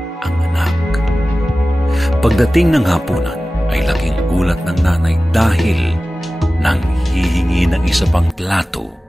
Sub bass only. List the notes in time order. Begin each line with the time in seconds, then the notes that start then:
0.26 E2
0.89 G#1
1.49 C#2
3.54 G#1
4.77 E2
6.42 E2
6.83 B1
8.06 E2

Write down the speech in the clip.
ang anak. Pagdating ng hapunan ay laking gulat ng nanay dahil nang hihingi ng isa pang plato